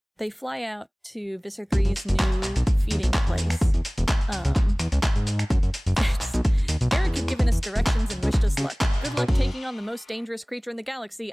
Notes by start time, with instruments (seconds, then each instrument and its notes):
1.72 analog synth bass F#2, kick, closed hi-hat, shaker
1.85 analog synth bass F#2, closed hi-hat, shaker
1.96 open hi-hat, shaker
2.09 analog synth bass F#1, closed hi-hat, shaker
2.20 kick, clap, closed hi-hat, shaker
2.32 closed hi-hat, shaker
2.43 analog synth bass B1, clap, open hi-hat, shaker
2.56 analog synth bass B1, closed hi-hat, shaker
2.67 kick, closed hi-hat, shaker
2.80 analog synth bass D#2, shaker
2.91 analog synth bass D#2, open hi-hat, shaker
3.03 analog synth bass B1, closed hi-hat, shaker
3.14 kick, clap, closed hi-hat, shaker
3.27 analog synth bass E2, closed hi-hat, shaker
3.38 open hi-hat, shaker
3.50 finger snap, closed hi-hat, shaker
3.61 analog synth bass E2, kick, closed hi-hat, shaker
3.74 analog synth bass E2, closed hi-hat, shaker
3.85 open hi-hat, shaker
3.98 analog synth bass E1, closed hi-hat, shaker
4.08 kick, clap, closed hi-hat, shaker
4.21 closed hi-hat, shaker
4.32 analog synth bass C#2, open hi-hat, shaker
4.45 analog synth bass C#2, closed hi-hat, shaker
4.56 kick, clap, closed hi-hat, shaker
4.69 analog synth bass E2, shaker
4.79 analog synth bass E2, finger snap, open hi-hat, shaker
4.92 analog synth bass C#2, closed hi-hat, shaker
5.03 kick, clap, closed hi-hat, shaker
5.16 analog synth bass G#2, closed hi-hat, shaker
5.27 open hi-hat, shaker
5.39 finger snap, closed hi-hat, shaker
5.50 analog synth bass F#2, kick, closed hi-hat, shaker
5.63 analog synth bass F#2, closed hi-hat, shaker
5.74 open hi-hat, shaker
5.86 analog synth bass F#1, closed hi-hat, shaker
5.97 kick, clap, closed hi-hat, shaker
6.10 closed hi-hat, shaker
6.21 analog synth bass B1, clap, open hi-hat, shaker
6.34 analog synth bass B1, closed hi-hat, shaker
6.45 kick, closed hi-hat, shaker
6.57 analog synth bass D#2, shaker
6.68 analog synth bass D#2, open hi-hat, shaker
6.81 analog synth bass B1, closed hi-hat, shaker
6.92 kick, clap, closed hi-hat, shaker
7.05 analog synth bass E2, closed hi-hat, shaker
7.16 open hi-hat, shaker
7.28 finger snap, closed hi-hat, shaker
7.39 analog synth bass E2, kick, closed hi-hat, shaker
7.52 analog synth bass E2, closed hi-hat, shaker
7.63 open hi-hat, shaker
7.76 analog synth bass E1, closed hi-hat, shaker
7.86 kick, clap, closed hi-hat, shaker
7.99 closed hi-hat, shaker
8.10 analog synth bass C#2, open hi-hat, shaker
8.23 analog synth bass C#2, closed hi-hat, shaker
8.34 kick, clap, closed hi-hat, shaker
8.46 analog synth bass C#3, shaker
8.57 analog synth bass C#3, finger snap, open hi-hat, shaker
8.70 closed hi-hat, shaker
8.81 kick, clap, closed hi-hat, shaker
8.94 closed hi-hat, shaker
9.05 analog synth bass B2, open hi-hat, shaker
9.17 analog synth bass B2, finger snap, closed hi-hat, shaker
9.28 analog synth bass F#2, kick, crash